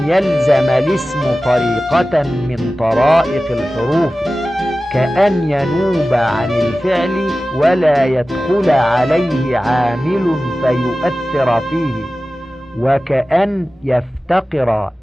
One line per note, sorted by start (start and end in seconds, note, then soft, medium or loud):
0.19 0.43 D3 medium
0.19 0.43 A3 medium
0.19 0.43 C4 medium
0.19 0.43 F#4 medium
0.19 0.43 A4 medium
0.19 0.88 D5 loud
0.55 0.66 D3 medium
0.55 0.66 A3 medium
0.55 0.67 C4 medium
0.55 0.67 F#4 medium
0.55 0.67 A4 medium
0.87 1.09 D3 medium
0.87 1.10 A3 medium
0.87 1.10 C4 medium
0.87 1.10 F#4 medium
0.87 1.10 A4 medium
0.87 1.07 C5 loud
1.08 1.23 C5 loud
1.22 1.33 D3 medium
1.22 1.34 A3 medium
1.22 1.34 C4 medium
1.22 1.34 F#4 medium
1.22 1.34 A4 medium
1.22 1.42 D5 loud
1.42 2.19 F5 loud
1.56 1.77 G2 medium
1.56 1.77 D3 medium
1.56 1.77 F3 medium
1.56 1.78 B3 medium
1.56 1.78 D4 medium
1.56 1.78 G4 medium
1.91 2.01 G2 medium
1.91 2.01 D3 medium
1.91 2.02 F3 medium
1.91 2.02 B3 medium
1.91 2.02 D4 medium
1.91 2.02 G4 medium
2.23 2.45 G2 medium
2.23 2.44 D3 medium
2.23 2.45 F3 medium
2.23 2.45 B3 medium
2.23 2.45 D4 medium
2.23 2.45 G4 medium
2.57 2.68 G2 medium
2.57 2.69 D3 medium
2.57 2.69 F3 medium
2.57 2.69 B3 medium
2.57 2.69 D4 medium
2.57 2.69 G4 medium
2.91 3.12 G#2 medium
2.91 3.12 D#3 medium
2.91 3.12 G3 medium
2.91 3.12 C4 medium
2.91 3.12 D#4 medium
2.91 3.12 G#4 medium
2.91 3.27 C5 loud
3.24 3.35 G#2 medium
3.24 3.35 D#3 medium
3.24 3.36 G3 medium
3.24 3.36 C4 medium
3.24 3.36 D#4 medium
3.24 3.36 G#4 medium
3.24 3.60 D5 medium
3.57 3.79 G#2 medium
3.57 3.79 D#3 medium
3.57 3.79 G3 medium
3.57 3.79 C4 medium
3.57 3.79 D#4 medium
3.57 3.79 G#4 medium
3.57 3.80 D#5 loud
3.79 4.12 C5 medium
3.92 4.03 G#2 medium
3.92 4.03 D#3 medium
3.92 4.03 G3 medium
3.92 4.03 C4 medium
3.92 4.04 D#4 medium
3.92 4.04 G#4 medium
4.13 4.28 D5 medium
4.25 4.46 F3 medium
4.25 4.46 G#3 medium
4.25 4.46 C4 medium
4.25 4.47 G4 medium
4.25 4.47 F5 loud
4.45 4.82 G5 loud
4.58 4.70 F3 medium
4.58 4.70 G#3 medium
4.58 4.70 C4 medium
4.58 4.70 G4 medium
4.81 5.47 G#5 loud
4.93 5.14 F3 medium
4.93 5.14 G#3 medium
4.93 5.14 C4 medium
4.93 5.14 G4 medium
5.26 5.37 F3 medium
5.26 5.37 G#3 medium
5.26 5.38 C4 medium
5.26 5.38 G4 medium
5.59 5.80 G2 medium
5.59 5.80 D3 medium
5.59 5.80 F3 medium
5.59 5.81 B3 medium
5.59 5.81 D4 medium
5.59 5.81 G4 medium
5.59 5.96 B4 medium
5.93 6.04 G2 medium
5.93 6.04 D3 medium
5.93 6.05 F3 medium
5.93 6.05 B3 medium
5.93 6.05 D4 medium
5.93 6.05 G4 medium
5.93 6.30 D5 medium
6.27 6.48 G2 medium
6.27 6.48 D3 medium
6.27 6.48 F3 medium
6.27 6.48 B3 medium
6.27 6.49 D4 medium
6.27 6.49 G4 medium
6.27 6.48 E5 medium
6.49 6.80 D5 medium
6.60 6.72 G2 medium
6.60 6.72 D3 medium
6.60 6.72 F3 medium
6.60 6.72 B3 medium
6.60 6.72 D4 medium
6.60 6.72 G4 medium
6.83 7.92 C5 medium
6.95 7.16 C3 medium
6.95 7.16 E3 medium
6.95 7.16 G3 medium
6.95 7.16 C4 medium
6.95 7.16 E4 medium
6.95 7.16 A4 medium
7.28 7.39 C3 medium
7.28 7.39 E3 medium
7.28 7.40 G3 medium
7.28 7.40 C4 medium
7.28 7.40 E4 medium
7.28 7.40 A4 medium
7.62 7.83 C3 medium
7.62 7.83 E3 medium
7.62 7.83 G3 medium
7.62 7.83 C4 medium
7.62 7.83 E4 medium
7.62 7.84 A4 medium
7.95 8.06 C3 medium
7.95 8.07 E3 medium
7.95 8.06 G3 medium
7.95 8.07 C4 medium
7.95 8.07 E4 medium
7.95 8.07 A4 medium
8.29 8.50 C3 medium
8.29 8.50 E3 medium
8.29 8.50 G3 medium
8.29 8.50 C4 medium
8.29 8.50 E4 medium
8.29 8.51 A4 medium
8.29 8.61 C5 medium
8.63 8.74 C3 medium
8.63 8.74 E3 medium
8.63 8.74 G3 medium
8.63 8.74 C4 medium
8.63 8.75 E4 medium
8.63 8.75 A4 medium
8.63 8.98 D5 loud
8.96 9.18 C3 medium
8.96 9.18 E3 medium
8.96 9.18 G3 medium
8.96 9.18 C4 medium
8.96 9.18 E4 medium
8.96 9.18 A4 medium
8.96 9.20 E5 loud
9.18 9.30 D5 medium
9.30 9.41 C3 medium
9.30 9.42 E3 medium
9.30 9.42 G3 medium
9.30 9.42 C4 medium
9.30 9.42 E4 medium
9.30 9.42 A4 medium
9.30 9.56 C5 medium
9.63 13.83 C3 medium
9.63 13.84 E3 medium
9.63 13.84 G3 medium
9.63 13.85 C4 medium
9.63 13.85 E4 medium
9.63 13.85 A4 medium
9.63 13.09 C5 loud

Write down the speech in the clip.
يلزم الاسم طريقة من طرائق الحروف كأن ينوب عن الفعل ولا يدخل عليه عامل فيؤثر فيه وكأن يفتقر